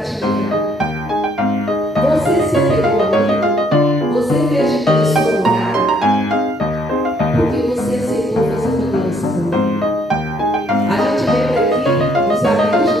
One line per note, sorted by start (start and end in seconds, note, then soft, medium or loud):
0.22 0.47 G#2 medium
0.22 0.40 C4 soft
0.22 0.45 C5 medium
0.51 0.68 G#3 soft
0.51 0.68 D#4 soft
0.51 0.68 G#4 soft
0.51 0.79 D#5 medium
0.80 1.05 D#2 medium
0.80 1.03 G5 medium
1.09 1.26 G#3 soft
1.09 1.26 D#4 soft
1.09 1.26 G#4 soft
1.09 1.24 G#5 medium
1.24 1.38 G5 medium
1.38 1.63 G#2 medium
1.38 1.56 C4 soft
1.38 1.66 F5 medium
1.68 1.84 G#3 soft
1.68 1.84 D#4 soft
1.68 1.84 G#4 soft
1.68 1.91 D#5 medium
1.95 2.21 D#2 medium
1.95 2.19 D#5 medium
2.25 2.42 G#3 soft
2.25 2.42 D#4 soft
2.25 2.43 G#4 soft
2.25 2.40 F5 medium
2.40 2.54 D#5 medium
2.54 2.80 C#3 medium
2.54 2.72 F4 medium
2.54 2.69 C#5 medium
2.70 2.84 D#5 medium
2.84 3.00 G#3 soft
2.84 3.00 F4 soft
2.84 3.01 G#4 soft
2.84 2.98 F5 medium
2.99 3.14 D#5 medium
3.13 3.38 G#2 medium
3.13 3.28 C#5 medium
3.29 3.43 D#5 medium
3.42 3.59 G#3 soft
3.42 3.59 F4 soft
3.42 3.59 G#4 soft
3.42 3.57 F5 medium
3.58 3.72 D#5 medium
3.71 3.96 D3 medium
3.71 3.89 F4 medium
3.71 4.54 D5 medium
4.01 4.16 B3 medium
4.01 4.17 F4 soft
4.01 4.17 G#4 soft
4.30 4.54 D3 medium
4.59 4.75 B3 soft
4.59 4.75 F4 soft
4.59 4.75 G#4 medium
4.87 5.12 D#3 medium
4.87 5.05 G4 medium
4.87 5.10 D#5 loud
5.16 5.32 C#4 medium
5.16 5.32 D#4 medium
5.16 5.33 G4 medium
5.16 5.39 G5 loud
5.45 5.70 A#2 medium
5.45 5.68 A#5 loud
5.74 5.90 C#4 soft
5.74 5.91 D#4 soft
5.74 5.91 G4 soft
5.74 5.89 C6 loud
5.89 6.03 A#5 medium
6.01 6.27 G#2 medium
6.01 6.20 C4 medium
6.01 6.30 G#5 medium
6.31 6.48 C4 soft
6.31 6.48 D#4 soft
6.31 6.48 G#4 medium
6.31 6.54 F5 medium
6.60 6.85 D#2 medium
6.60 6.88 D#5 medium
6.89 7.06 C4 soft
6.89 7.06 D#4 soft
6.89 7.07 G#4 soft
6.89 7.04 C5 medium
7.05 7.19 F5 medium
7.19 7.44 D#2 medium
7.19 8.90 D#5 medium
7.49 7.65 C4 soft
7.49 7.65 D#4 soft
7.49 7.66 G#4 soft
7.78 8.02 G#2 medium
8.07 8.23 C4 soft
8.07 8.24 D#4 soft
8.07 8.24 G#4 soft
8.36 8.61 D#2 medium
8.36 8.53 G3 soft
8.64 8.87 F1 medium
8.64 8.87 F2 medium
8.93 9.16 G#1 medium
8.93 9.16 G#2 medium
9.23 9.45 G1 medium
9.23 9.45 G2 medium
9.52 9.77 G#2 medium
9.52 9.70 C4 soft
9.52 9.80 C5 medium
9.82 9.98 G#3 soft
9.82 9.98 D#4 soft
9.82 9.99 G#4 soft
9.82 10.09 D#5 medium
10.10 10.36 D#2 medium
10.10 10.34 G5 medium
10.39 10.56 G#3 soft
10.39 10.56 D#4 soft
10.39 10.56 G#4 soft
10.39 10.54 G#5 medium
10.54 10.69 G5 medium
10.69 10.94 G#2 medium
10.69 10.87 C4 soft
10.69 10.97 F5 medium
10.98 11.15 G#3 soft
10.98 11.15 D#4 soft
10.98 11.15 G#4 soft
10.98 11.22 D#5 medium
11.27 11.52 D#2 medium
11.27 11.50 D#5 medium
11.56 11.73 G#3 soft
11.56 11.73 D#4 soft
11.56 11.73 G#4 medium
11.56 11.71 F5 medium
11.72 11.86 D#5 medium
11.86 12.10 C#3 medium
11.86 12.03 F4 soft
11.86 12.00 C#5 medium
12.01 12.15 D#5 medium
12.15 12.31 G#3 soft
12.15 12.31 C#4 soft
12.15 12.31 F4 soft
12.15 12.29 F5 medium
12.30 12.44 D#5 medium
12.45 12.69 G#2 medium
12.45 12.58 C#5 medium
12.59 12.73 D#5 medium
12.73 12.89 G#3 soft
12.73 12.89 C#4 soft
12.73 12.89 F4 medium
12.73 12.87 F5 medium
12.87 12.99 D#5 medium